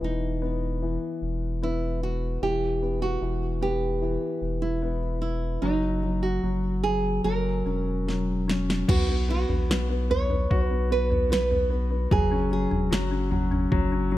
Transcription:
Already playing: E3 B3
0.02 E1 E3 D#4
0.42 B3
0.82 E3
1.22 E1
1.62 B3 E4
2.03 F#4
2.42 E1 E3 G4
2.82 B3
3.02 F#4
3.21 E1 E3
3.61 B3 G4
4.02 E3
4.42 E1
4.62 E4
4.82 B3
5.22 E4
5.62 F#1 F#3 D#4
6.03 F#3
6.23 F#4
6.43 F#1 F#3
6.84 F#3 G#4
7.24 F#1 F#3 A#4
7.66 E1 C#4
8.07 F#3, snare
8.48 C#4, snare
8.70 snare
8.88 B1 B3 F#4, kick, floor tom, crash
9.08 B3
9.29 B3 F#4
9.49 A#1 B3, floor tom
9.69 B1 B3, snare
9.89 B3
10.10 B3 C#5, floor tom
10.30 B3, floor tom
10.50 B1 F#4, kick, floor tom
10.67 B3 B4
10.90 B3 B4
11.10 B3, floor tom
11.30 B3 B4, snare
11.51 B3, floor tom
11.70 B3
11.90 B3
12.11 F#1 F#3 G#4, kick, floor tom
12.31 C#4
12.51 F#3 G#4
12.71 E1 C#4, floor tom
12.91 F#1 F#3 F#4, snare
13.11 C#4
13.31 F#3, floor tom
13.51 C#4, floor tom
13.72 F#1 F#3, kick, floor tom
13.92 C#4
14.12 F#3

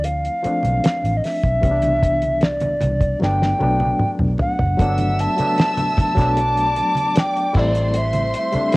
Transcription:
Already playing: D2 F3 A3 C4 E4
0.04 F5, closed hi-hat
0.25 closed hi-hat
0.43 F3 A3 C4 D4, muted fingered electric bass stroke, closed hi-hat, muted conga
0.63 B1, closed hi-hat, high conga
0.84 muted fingered electric bass stroke, snare, closed hi-hat, muted conga
1.04 A1, closed hi-hat
1.17 D#5
1.24 E5, snare, open hi-hat
1.44 B1, kick, closed hi-hat
1.61 C2 E3 G3 B3 C#4, kick, closed hi-hat
1.71 D4
1.82 closed hi-hat, high conga
2.03 kick, closed hi-hat, muted conga
2.22 closed hi-hat, high conga
2.41 D5, snare, closed hi-hat
2.60 closed hi-hat, high conga, low conga
2.81 C2, closed hi-hat, muted conga, high conga, low conga
3.01 kick, closed hi-hat
3.19 G1 F#3 A3 B3 D4 G5, snare, muted conga
3.42 snare
3.59 B1 F#3 A3 B3 D4, high tom, muted conga
3.80 high tom, high conga
3.99 muted fingered electric bass stroke, mid tom
4.19 B1, mid tom
4.38 F#5, floor tom, muted conga
4.59 F#1, floor tom
4.77 G1 F#3 A3 B3 E5 E6, kick, closed hi-hat
4.81 D4
4.98 closed hi-hat, high conga
5.19 A5, closed hi-hat, muted conga
5.37 F#3 A3 B3 D4, muted fingered electric bass stroke, closed hi-hat, high conga
5.58 snare, closed hi-hat, muted conga
5.77 closed hi-hat, high conga, low conga
5.97 A5, muted fingered electric bass stroke, kick, closed hi-hat, muted conga, high conga, low conga
6.15 B1 F#3 A3 B3 D4, kick, closed hi-hat
6.19 snare
6.36 D5 D6, closed hi-hat, muted conga
6.57 closed hi-hat
6.76 closed hi-hat, muted conga
6.95 closed hi-hat, high conga
7.16 G5, snare, closed hi-hat
7.37 closed hi-hat
7.53 A1 G3 A3 C4 E4 C5 C6, kick, snare, crash, muted conga
7.58 D5
7.75 closed hi-hat
7.94 E5, closed hi-hat
8.13 closed hi-hat, high conga
8.33 closed hi-hat, muted conga
8.38 E5
8.52 G3 A3 C4 D4, muted fingered electric bass stroke, closed hi-hat, high conga
8.72 closed hi-hat

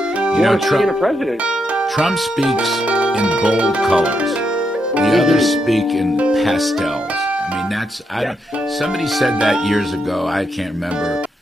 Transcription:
Already playing: G4 F5
0.01 F4
0.13 G3 G4 G5
0.60 G4 G5
1.39 A#4 A#5
1.63 A#5
1.69 G4 G5
1.92 C6
1.98 A#4 A#5
2.43 G4 G5
2.57 A#2 A#4 A#5
2.65 A#4
2.73 A#4
2.80 A#4
2.87 G4 A#4 G5
2.95 A#4
3.02 A#4
3.17 A#4 A#5
3.24 A#4
3.31 A#4
3.38 A#4
3.45 A#4
3.52 A#4
3.59 G4 A#4 G5
3.74 G3 G4 G5
3.82 G4
3.90 G4
3.98 G4
4.03 F4 G4 F5
4.12 G4
4.19 D4 G4 D5
4.33 A#3 A#4
4.74 C5 D5
4.81 C5
4.93 D3 D4 D5
5.27 A#3
5.57 D4
6.18 C4 C5
6.47 D4 D5
6.78 F4 F5
7.08 G4 G5
7.52 F4
8.48 F5
8.52 D3 D4 D5
8.83 F4 F5
9.11 G4 G5
9.41 A#4 A#5
10.91 D3 D4 D5

